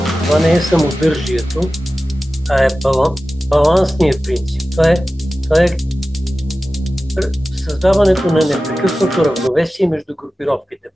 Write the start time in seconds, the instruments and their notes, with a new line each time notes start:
Already playing: detuned saw bass F2, supersaw synth G#3 C4 F4 G4 A#4
0.07 snare, clap, closed hi-hat, ride, shaker
0.19 detuned saw bass F2, supersaw synth G#3 C4 F4 G4 D#5, snare, closed hi-hat
0.31 detuned saw bass F2, supersaw synth G#3 C4 F4 G4 C5, open hi-hat, ride, shaker
0.39 detuned saw bass F2, supersaw synth G4, snare
0.43 supersaw synth G#3 C4 F4 D#5, closed hi-hat, shaker
0.55 detuned saw bass C2, closed hi-hat, shaker
0.67 closed hi-hat
0.79 closed hi-hat, shaker
0.91 closed hi-hat, shaker
1.03 closed hi-hat, shaker
1.15 closed hi-hat
1.27 closed hi-hat, shaker
1.39 closed hi-hat, shaker
1.50 closed hi-hat, shaker
1.62 closed hi-hat
1.74 closed hi-hat, shaker
1.86 closed hi-hat, shaker
1.98 closed hi-hat, shaker
2.10 closed hi-hat
2.22 closed hi-hat, shaker
2.34 closed hi-hat, shaker
2.46 closed hi-hat, shaker
2.58 closed hi-hat
2.69 closed hi-hat, shaker
2.81 closed hi-hat, shaker
2.93 closed hi-hat, shaker
3.05 closed hi-hat
3.17 closed hi-hat, shaker
3.29 closed hi-hat, shaker
3.41 closed hi-hat, shaker
3.53 closed hi-hat
3.65 closed hi-hat, shaker
3.77 closed hi-hat, shaker
3.89 closed hi-hat, shaker
4.00 closed hi-hat
4.12 closed hi-hat, shaker
4.24 closed hi-hat, shaker
4.36 closed hi-hat, shaker
4.48 closed hi-hat
4.60 closed hi-hat, shaker
4.72 closed hi-hat, shaker
4.84 closed hi-hat, shaker
4.96 closed hi-hat
5.08 closed hi-hat, shaker
5.20 closed hi-hat, shaker
5.31 closed hi-hat, shaker
5.43 closed hi-hat
5.55 closed hi-hat, shaker
5.67 closed hi-hat, shaker
5.79 closed hi-hat, shaker
5.91 closed hi-hat
6.03 closed hi-hat, shaker
6.15 closed hi-hat, shaker
6.27 closed hi-hat, shaker
6.39 closed hi-hat
6.50 closed hi-hat, shaker
6.62 closed hi-hat, shaker
6.74 closed hi-hat, shaker
6.86 closed hi-hat
6.98 closed hi-hat, shaker
7.10 closed hi-hat, shaker
7.22 closed hi-hat, shaker
7.34 closed hi-hat
7.46 closed hi-hat, shaker
7.58 closed hi-hat, shaker
7.69 closed hi-hat, shaker
7.81 closed hi-hat
7.93 closed hi-hat, shaker
8.05 closed hi-hat, shaker
8.17 supersaw synth A#3 C4 D#4 G4 C5, clap, closed hi-hat, shaker
8.29 closed hi-hat
8.41 open hi-hat, shaker
8.53 supersaw synth A#3 C4 D#4 G4 D#5, clap, closed hi-hat, shaker
8.65 closed hi-hat, shaker
8.77 closed hi-hat
8.89 clap, open hi-hat, shaker
9.00 supersaw synth A#3 C4 D#4 G4 D5, closed hi-hat, shaker
9.12 clap, closed hi-hat, shaker
9.24 closed hi-hat
9.36 supersaw synth A#3 C4 D#4 G4 C5, open hi-hat, shaker